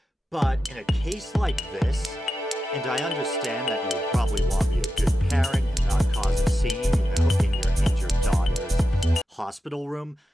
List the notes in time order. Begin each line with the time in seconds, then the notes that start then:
0.42 D4 A4, kick
0.56 B4
0.66 closed hi-hat, claves
0.76 E5
0.89 kick, claves
0.95 G5
1.12 closed hi-hat
1.35 kick
1.49 claves
1.58 closed hi-hat, claves
1.82 kick
2.05 closed hi-hat
2.28 claves
2.51 closed hi-hat
2.98 closed hi-hat, claves
3.11 claves
3.44 closed hi-hat
3.68 claves
3.91 closed hi-hat, claves
4.14 B4, kick, shaker
4.28 shaker
4.37 E1, closed hi-hat, claves
4.51 D1, shaker
4.61 kick, shaker
4.74 E1
4.84 closed hi-hat
4.97 E1, claves, shaker
5.07 kick, shaker
5.21 mid tom
5.30 E2, closed hi-hat
5.44 claves, shaker
5.54 kick, claves, shaker
5.77 E1, closed hi-hat
5.90 G1, shaker
6.00 kick, shaker
6.14 claves, shaker
6.23 E1, closed hi-hat
6.37 D1, shaker
6.47 kick, shaker
6.60 E1
6.70 closed hi-hat, claves
6.84 E1, shaker
6.93 kick, shaker
7.17 E2, closed hi-hat
7.30 mid tom, claves, shaker
7.40 kick, shaker
7.53 claves
7.63 E1, closed hi-hat
7.77 G1, shaker
7.86 kick, claves, shaker
8.00 shaker
8.10 E1, closed hi-hat
8.23 D1, shaker
8.33 kick, shaker
8.46 E1, claves
8.56 closed hi-hat
8.70 E1, shaker
8.79 kick, shaker
8.93 mid tom
9.03 E2, closed hi-hat, claves
9.16 claves, shaker